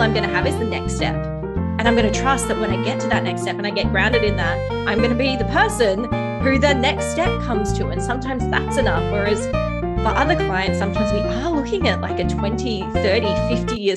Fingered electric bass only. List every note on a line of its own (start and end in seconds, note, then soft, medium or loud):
0.00 0.37 D2 medium
0.42 0.82 F2 medium
0.85 1.51 C2 medium
1.56 1.83 F2 medium
1.85 1.98 C2 medium
1.99 2.65 A#1 medium
2.70 3.10 A#2 medium
3.13 3.79 A#2 medium
3.84 4.10 D2 medium
4.12 4.26 G#1 medium
4.27 4.92 G1 medium
4.98 5.38 D2 medium
5.40 6.06 A#1 medium
6.11 6.38 A#2 medium
6.40 6.53 F2 medium
6.54 7.20 D#2 medium
7.25 7.65 A#1 medium
7.68 8.34 A1 medium
8.39 8.79 D2 medium
8.82 9.48 G1 medium
9.53 9.93 A#1 medium
9.96 10.62 C2 medium
10.68 10.94 F2 medium
10.95 11.09 C2 medium
11.10 11.75 A#1 medium
11.81 12.21 F2 medium
12.24 12.89 D2 medium
12.95 13.34 F2 medium
13.37 13.77 A#1 medium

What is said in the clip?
I'm going to have is the next step. And I'm going to trust that when I get to that next step and I get grounded in that, I'm going to be the person who the next step comes to. And sometimes that's enough. Whereas for other clients, sometimes we are looking at like a 20, 30, 50 year